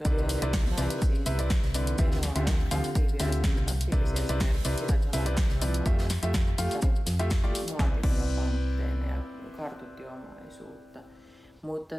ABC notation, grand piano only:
X:1
M:4/4
L:1/16
Q:1/4=124
K:C
V:1 name="Grand piano"
[C,CEBd]3 [C,CEBd] z2 [C,CEBd]2 z2 [C,CEBe] [C,CEBd] z2 [D,CEBd]2 | [D,CFGe] z2 [D,CFGe]2 z [D,CFGf] z3 [D,CFGe]4 z2 | [C,CEBd]3 [C,CEBd] z2 [C,CEBd]2 z2 [C,CEBe] [C,CEBd] z2 [F,CEBd]2 | [A,FGe] z2 [A,FGe]2 z [A,FGf] z4 [A,FGe] z [A,FGd] z2 |
[CEBd] z [CEBd]12- [CEBd]2- | [CEBd]16 |]